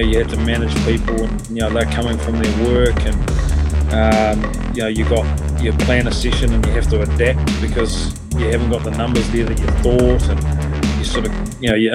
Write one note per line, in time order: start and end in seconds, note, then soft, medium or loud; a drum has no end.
0.00 0.12 D2 loud
0.00 cross-stick medium
0.13 0.33 D2 loud
0.13 closed hi-hat medium
0.34 0.74 D2 loud
0.34 closed hi-hat medium
0.45 closed hi-hat soft
0.55 closed hi-hat medium
0.76 0.95 D2 loud
0.76 snare loud
0.76 closed hi-hat medium
0.97 1.37 E1 medium
0.97 closed hi-hat medium
1.08 cross-stick medium
1.18 closed hi-hat medium
1.39 closed hi-hat soft
1.44 closed hi-hat medium
1.60 2.00 D2 loud
1.60 closed hi-hat medium
1.71 cross-stick medium
1.81 closed hi-hat medium
1.92 closed hi-hat soft
2.02 2.42 D2 medium
2.02 closed hi-hat medium
2.13 closed hi-hat soft
2.23 closed hi-hat medium
2.44 2.84 D2 loud
2.44 snare loud
2.44 closed hi-hat medium
2.65 closed hi-hat medium
2.76 kick medium
2.86 3.26 D2 loud
2.86 closed hi-hat medium
2.97 kick loud
2.97 cross-stick medium
3.07 closed hi-hat medium
3.12 closed hi-hat medium
3.28 3.47 D2 loud
3.28 kick loud
3.28 closed hi-hat medium
3.28 crash medium
3.39 cross-stick medium
3.49 3.68 D2 loud
3.49 closed hi-hat medium
3.70 4.10 D2 medium
3.70 closed hi-hat medium
3.81 closed hi-hat soft
3.91 closed hi-hat medium
4.12 4.31 D2 loud
4.12 snare loud
4.12 closed hi-hat medium
4.33 4.73 E1 loud
4.33 closed hi-hat medium
4.44 cross-stick medium
4.54 closed hi-hat medium
4.75 closed hi-hat medium
4.80 closed hi-hat medium
4.96 5.36 D2 loud
4.96 closed hi-hat medium
5.07 cross-stick medium
5.17 closed hi-hat medium
5.37 5.78 D2 loud
5.37 closed hi-hat medium
5.48 closed hi-hat soft
5.59 closed hi-hat medium
5.79 5.99 D2 loud
5.79 snare loud
5.79 closed hi-hat medium
6.00 6.41 E1 medium
6.00 closed hi-hat medium
6.11 kick medium
6.21 closed hi-hat medium
6.32 kick loud
6.32 cross-stick medium
6.42 6.62 A1 loud
6.42 closed hi-hat medium
6.48 closed hi-hat medium
6.63 6.83 D2 loud
6.63 kick loud
6.63 closed hi-hat medium
6.74 cross-stick medium
6.84 7.04 D2 loud
6.84 closed hi-hat medium
7.05 7.46 D2 loud
7.05 closed hi-hat medium
7.16 closed hi-hat soft
7.26 closed hi-hat medium
7.47 7.67 D2 loud
7.47 snare loud
7.47 closed hi-hat medium
7.68 8.09 E1 medium
7.68 closed hi-hat medium
7.79 cross-stick medium
7.89 closed hi-hat medium
8.10 closed hi-hat medium
8.16 closed hi-hat medium
8.31 8.72 D2 loud
8.31 closed hi-hat medium
8.42 cross-stick medium
8.52 closed hi-hat medium
8.73 9.14 D2 loud
8.73 closed hi-hat medium
8.84 closed hi-hat soft
8.94 closed hi-hat medium
9.15 9.56 F1 loud
9.15 snare loud
9.15 closed hi-hat medium
9.36 closed hi-hat medium
9.47 kick medium
9.57 9.98 D2 loud
9.57 closed hi-hat medium
9.68 kick loud
9.68 cross-stick medium
9.78 closed hi-hat soft
9.84 closed hi-hat medium
9.99 10.19 D2 loud
9.99 kick loud
9.99 closed hi-hat medium
10.10 cross-stick medium
10.20 10.39 D2 loud
10.20 closed hi-hat medium
10.41 10.81 D2 loud
10.41 closed hi-hat medium
10.52 closed hi-hat soft
10.62 closed hi-hat medium
10.83 11.02 D2 loud
10.83 snare loud
10.83 closed hi-hat medium
11.04 11.44 E1 loud
11.04 closed hi-hat medium
11.15 cross-stick medium
11.25 closed hi-hat medium
11.46 closed hi-hat soft
11.52 closed hi-hat medium
11.67 11.70 D2 loud
11.67 closed hi-hat medium